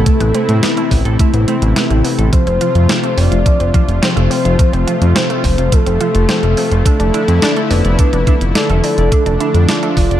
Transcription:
Already playing: C3 A3 E4 A4
0.06 A3 C4, kick, closed hi-hat
0.20 A1 B3, closed hi-hat
0.34 A3 C4, closed hi-hat
0.49 A2, closed hi-hat
0.63 A3 B3 E4, snare, closed hi-hat
0.77 A3 E4, closed hi-hat
0.91 A1 B3, kick, open hi-hat
1.05 A1 A4, closed hi-hat
1.19 A3 E4, kick, closed hi-hat
1.34 A1 B3, closed hi-hat
1.48 A3 C4, closed hi-hat
1.62 A1, closed hi-hat
1.76 A3 B3, snare, closed hi-hat
1.90 A1 A3 E4, closed hi-hat
2.04 B3, open hi-hat
2.18 A1 A4, closed hi-hat
2.32 F3 A3 F4 C5, kick, closed hi-hat
2.47 F1 C4, closed hi-hat
2.61 F3 F4, closed hi-hat
2.75 F2, closed hi-hat
2.89 F3 C4, snare, closed hi-hat
3.03 A3 C4, closed hi-hat
3.18 F1 C4 D5, open hi-hat
3.31 F1 F4, closed hi-hat
3.46 F3 A3, kick, closed hi-hat
3.60 F1 C4, closed hi-hat
3.74 F3 F4, kick, closed hi-hat
3.88 F1, closed hi-hat
4.02 F3 C4 C5, snare, closed hi-hat
4.16 F1 A3 C4, closed hi-hat
4.31 C4, open hi-hat
4.45 F1 F4, closed hi-hat
4.59 F3 A3, kick, closed hi-hat
4.73 F1 C4, closed hi-hat
4.87 F3 F4, closed hi-hat
5.01 F2, closed hi-hat
5.16 F3 C4 C5, snare, closed hi-hat
5.30 A3 C4, closed hi-hat
5.44 F1 C4, kick, open hi-hat
5.58 F1 F4, closed hi-hat
5.72 F3 A3 A4, kick, closed hi-hat
5.86 F1 C4, closed hi-hat
6.01 F3 F4, closed hi-hat
6.15 F1, closed hi-hat
6.29 F3 C4, snare, closed hi-hat
6.43 F1 A3 C4, closed hi-hat
6.57 C4, open hi-hat
6.71 F1 F4, closed hi-hat
6.86 D3 A3 D4 E4 A4, kick, closed hi-hat
7.00 F1 D4, closed hi-hat
7.14 D4 E4, closed hi-hat
7.28 F2, closed hi-hat
7.42 D4, snare, closed hi-hat
7.56 A3 A4, closed hi-hat
7.70 F1 D4 B4, open hi-hat
7.85 F1 D5, closed hi-hat
7.99 A3 D4, kick, closed hi-hat
8.13 F1 D4, closed hi-hat
8.27 D4 E4, kick, closed hi-hat
8.41 F1, closed hi-hat
8.55 D4 A4, snare, closed hi-hat
8.70 F1 A3 A4, closed hi-hat
8.84 D4, open hi-hat
8.98 F1 D5, closed hi-hat
9.12 A3 D4, kick, closed hi-hat
9.26 F1 D4, closed hi-hat
9.40 D4 E4, closed hi-hat
9.54 F2, closed hi-hat
9.68 D4 F4, snare, closed hi-hat
9.83 A3 A4, closed hi-hat
9.97 F1 D4, kick, open hi-hat
10.11 F1 D5, closed hi-hat

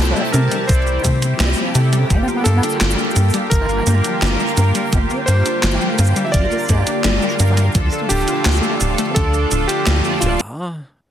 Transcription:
Already playing: C3 G3 C4 E4 G4 A4 A5
0.00 C2 C4
0.16 G3, cabasa
0.32 C3 A3 A#4, closed hi-hat, cabasa
0.51 G3, closed hi-hat, cabasa
0.68 C2 E3 C4 E4 C5 D5, kick, closed hi-hat, cabasa
0.87 E4, cabasa
1.04 C3 A3, kick, closed hi-hat, cabasa
1.22 C4, closed hi-hat, cabasa
1.40 C2 C4, snare, clap, closed hi-hat, cabasa
1.57 G3, cabasa
1.75 C3 A3 C4 E4 A4, closed hi-hat, cabasa
1.93 G3, closed hi-hat, cabasa
2.10 G1 D3 F3 A#3 F4 G4, kick, closed hi-hat, cabasa
2.28 F4, cabasa
2.44 G2 A#3 A4, closed hi-hat, cabasa
2.63 D4, closed hi-hat, cabasa
2.81 G1 D4, snare, clap, closed hi-hat, cabasa
2.99 G3, cabasa
3.16 G2 A#3, closed hi-hat, cabasa
3.34 G3, closed hi-hat, cabasa
3.50 G1 F3 A#3 F4 A#4, kick, closed hi-hat, cabasa
3.69 F4, cabasa
3.87 G2 A#3 F4 G4, closed hi-hat, cabasa
4.04 D4, closed hi-hat, cabasa
4.22 G1 D4, snare, clap, closed hi-hat, cabasa
4.40 G3 A#3 F4 A#4, cabasa
4.57 G2 A#3 F4 A#4, closed hi-hat, cabasa
4.75 G3, closed hi-hat, cabasa
4.93 G1 F3 A#3 F4 G4, kick, closed hi-hat, cabasa
5.10 F4, cabasa
5.26 G2 A#3 C5, closed hi-hat, cabasa
5.46 D4, closed hi-hat, cabasa
5.63 G1 D4, snare, clap, closed hi-hat, cabasa
5.81 G3, cabasa
5.99 G2 A#3, closed hi-hat, cabasa
6.16 G3, closed hi-hat, cabasa
6.25 E5
6.32 G1 F3 A#3 F4 A#4 D5, kick, closed hi-hat, cabasa
6.52 F4, cabasa
6.69 G2 A#3 F4 G4, kick, closed hi-hat, cabasa
6.87 D4, closed hi-hat, cabasa
7.04 G1 D4, snare, clap, closed hi-hat, cabasa
7.22 G3 A#3 F4 A#4, cabasa
7.40 G2 A#3 F4 A#4, closed hi-hat, cabasa
7.57 G3, closed hi-hat, cabasa
7.75 D2 F3 A3 D4 F4 A4, kick, closed hi-hat, cabasa
7.92 A4, cabasa
8.09 D1 D4 G4, closed hi-hat, cabasa
8.28 F4, closed hi-hat, cabasa
8.45 D2 F4, snare, clap, closed hi-hat, cabasa
8.63 A3, cabasa
8.81 D1 D4, closed hi-hat, cabasa
8.98 A3, closed hi-hat, cabasa
9.15 D2 F3 D4 F4 A4 D5, kick, closed hi-hat, cabasa
9.34 A4, cabasa
9.51 D1 D4 F4 A4, closed hi-hat, cabasa
9.68 F4 G4, closed hi-hat, cabasa
9.87 D2 F4, snare, clap, closed hi-hat, cabasa
10.04 A3 D4 F4 D5, cabasa
10.20 D1 D4 F4 D5, closed hi-hat, cabasa

